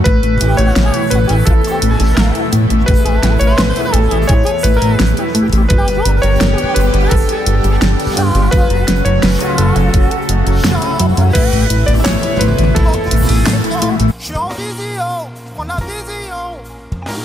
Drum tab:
CC |----------------|----------------|----------------|----------------|
HH |xxxxxxxxxxxxxxxx|xxxxxxxxxxxxxxxx|xxxxxxxxxxxxxxxx|xxxxxxxxxxxxxxxx|
CP |----------------|----------------|----------------|----------------|
SD |----o-------o---|--o-o-------o---|----o-------o---|--o-o-------o---|
BD |o-------o-------|o-------o-------|o-------o-------|o-------o-------|

CC |x---------------|
HH |xxxxxxxxxxxxxxxx|
CP |----x-------x---|
SD |----o-------o---|
BD |o-------o-------|